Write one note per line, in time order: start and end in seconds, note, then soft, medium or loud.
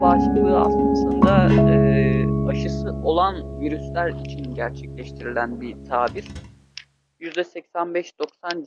0.00 1.18 C#2 soft
0.00 1.24 G#3 soft
0.00 0.79 C#4 soft
0.00 0.18 G#4 soft
0.00 1.25 F#5 medium
0.00 1.18 G#5 medium
0.36 1.05 G#4 soft
0.79 1.22 C#4 soft
1.22 6.05 C#2 soft
1.22 6.05 C#6 soft
1.30 6.12 C#3 soft
1.37 6.20 G#3 soft
1.43 6.26 E4 soft
1.51 6.34 G#4 soft
1.58 6.40 E5 soft